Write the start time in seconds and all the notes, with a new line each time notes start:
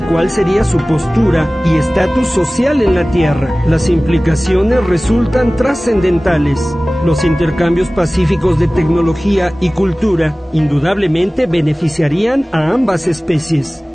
Already playing: G#4
0.29 G4
0.59 A#1
0.71 F4
1.01 A#1 G4
1.23 A#4
1.32 C2 C5
2.86 D2 F3 A#3 D#4 A#4 F5
3.06 C2
3.18 C2 G5
3.49 A#1 A#5
3.80 C2 D#3 A#3 D4
4.09 A#3 A#4
4.71 A3 A4
5.02 A1 F3 G3 C#4
5.33 A3 A4
5.53 C2
5.94 C2 G#3 G#4
6.26 D2 F3 G#3 D4
6.56 A#3 A#4
6.87 C4 C5
7.18 C#4 C#5
7.50 C#2 F3 G3 B3
8.12 C#2
8.42 A#1
8.70 C2 F3 A#3
8.75 D#4 G4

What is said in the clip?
cuál sería su postura y estatus social en la Tierra? Las implicaciones resultan trascendentales. Los intercambios pacíficos de tecnología y cultura indudablemente beneficiarían a ambas especies.